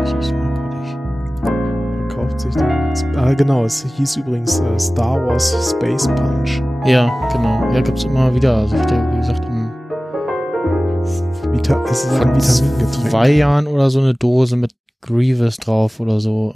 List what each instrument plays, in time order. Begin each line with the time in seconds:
Already playing: tine electric piano C#2, upright piano C#3 B3 E4 D#5
1.05 tine electric piano B1
1.43 tine electric piano A#1, upright piano A#2 G#3 C#4 C5
2.20 tine electric piano C#2
2.55 tine electric piano D#2, upright piano D#3 C#4
2.60 upright piano F#4 E5
2.69 upright piano F5
4.47 upright piano F3 D#4
4.51 tine electric piano F2, upright piano G4 G#4
5.14 upright piano A#4 D#5
5.28 tine electric piano D#2, upright piano G4 C5
5.52 upright piano F4 A#4
5.66 upright piano D#4 G#4
5.91 upright piano C4 G4
6.01 upright piano C#3 B3
6.05 tine electric piano C#2, upright piano E4 D#5
6.82 upright piano D#5 G#5
7.07 upright piano F#5 B5
7.21 tine electric piano B1, upright piano E5 A#5
7.44 upright piano D#5 G#5
7.59 tine electric piano A#1, upright piano A#2 G#3 C#4 C5
8.36 tine electric piano C#2
8.72 tine electric piano D#2, upright piano D#3 C#4
8.77 upright piano F4 F#4
9.90 upright piano A#4 D#5
10.13 upright piano G#4 C#5
10.28 upright piano F#4 C5
10.53 upright piano F4 A#4
10.64 tine electric piano F2, upright piano F3 D#4
10.69 upright piano G4 G#4
11.42 tine electric piano D#2, upright piano D#4 G#4
11.70 upright piano F4 A#4
11.85 upright piano G4 C5
12.09 upright piano D#4 G#4
12.19 tine electric piano C#2, upright piano C#3 B3
12.24 upright piano E4 D#5
13.35 tine electric piano B1